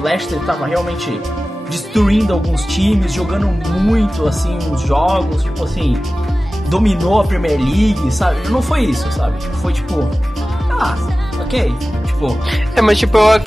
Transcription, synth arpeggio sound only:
X:1
M:4/4
L:1/16
Q:1/4=125
K:Dm
V:1 name="Synth arpeggio sound"
d' D z d' d' D z d' d' D d' D z4 | D z d' D z d' D z d' D z d' D z d' D | z d' D z d' D z d' D z d' D z d' D z | d' D z d' D z d' D z d' D z d' D z d' |
D z d' D z d' D z d' D z d' D z d' D | D z d' D z d' D z d' D z d' D z d' D | z d' D z d' D z d' D z d' D z d' D z |]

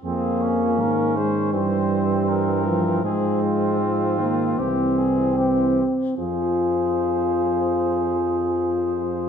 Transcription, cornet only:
X:1
M:4/4
L:1/8
Q:1/4=76
K:Fm
V:1 name="Cornet"
A2 B c c2 B2 | A F3 G A G z | c8 |]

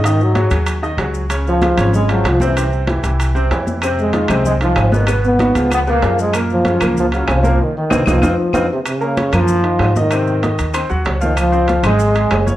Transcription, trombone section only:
X:1
M:4/4
L:1/8
Q:1/4=191
K:Abmix
V:1 name="Trombone section" clef=bass
E, G,2 z4 z | z F,3 A, G, F, =E,- | =E, z6 z | z A,3 A, F,2 E, |
z _C3 C B,2 A, | z F,3 F, G, F,2 | E, E,2 F,4 C, | D,3 F,4 E,- |
E,4- E, z2 E, | F,3 A,4 G, |]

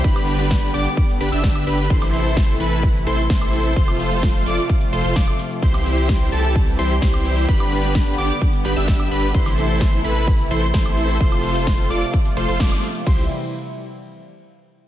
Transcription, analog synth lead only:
X:1
M:4/4
L:1/16
Q:1/4=129
K:C
V:1 name="Analog synth lead"
b6 d' z3 b e'3 b2 | c'6 b2 z2 c' z c'4 | c'6 d' z3 c' c' d' z3 | c'6 a2 z2 c' z c'4 |
b6 d' z3 b e'3 b2 | c'6 b2 z2 c' z c'4 | c'6 d' z3 c' c' d' z3 | c'2 z12 z2 |]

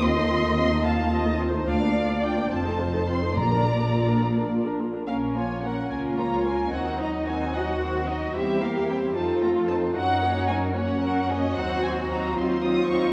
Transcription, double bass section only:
X:1
M:6/8
L:1/8
Q:3/8=74
K:Bb
V:1 name="Double bass section" clef=bass
E,,6 | D,,3 F,,,3 | B,,,4- B,,, z | [K:Bbm] B,,,3 D,,3 |
E,,6 | =E,,3 F,,3 | G,,6 | E,,3 E,,3 |]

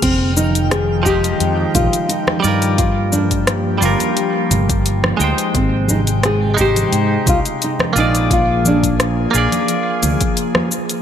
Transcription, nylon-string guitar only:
X:1
M:4/4
L:1/8
Q:"Swing 16ths" 1/4=87
K:Fdor
V:1 name="Nylon-string guitar"
C E A G2 F E E | F D6 z | C E A G2 F E E | F D6 z |]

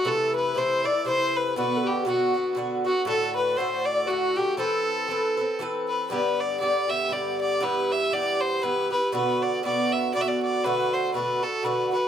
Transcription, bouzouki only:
X:1
M:3/4
L:1/8
Q:"Swing" 1/4=119
K:Ador
V:1 name="Bouzouki"
[C,E,A,E]2 [C,E,A,E] [E,A,E] [C,E,A,E]2 | [B,,D,B,F]2 [B,,D,B,F] [D,B,F] [B,,D,B,F] [D,B,F] | [A,,D,A,F]2 [A,,D,A,F]2 [A,,D,A,F] [D,A,F] | [E,CAB]2 [E,CAB] [CAB] [E,CAB]2 |
[G,,D,B,G]2 [G,,D,B,G] [D,B,G] [G,,D,B,G]2 | [G,,E,B,G]2 [G,,E,B,G]2 [G,,E,B,G] [E,B,G] | [B,,D,B,F]2 [B,,D,B,F]2 [B,,D,B,F]2 | [B,,D,A,F]2 [B,,D,A,F] [D,A,F] [B,,D,A,F] [D,A,F] |]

